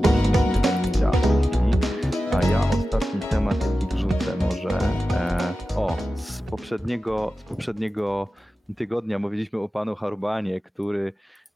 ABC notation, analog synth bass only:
X:1
M:4/4
L:1/16
Q:"Swing 16ths" 1/4=101
K:C#dor
V:1 name="Analog synth bass" clef=bass
G,,,3 F,,, z G,,, G,,, z C,,2 B,,,2 C,, C,, z E,,, | F,,,3 E,,, z F,,, F,,, z B,,,2 A,,,2 B,,, B,,, z F,,, | G,,,3 F,,, z G,,, G,,, z C,,2 B,,,2 C,, C,, z E,,, | F,,,3 E,,, z F,,, F,,, z B,,,2 A,,,2 B,,, B,,, z2 |]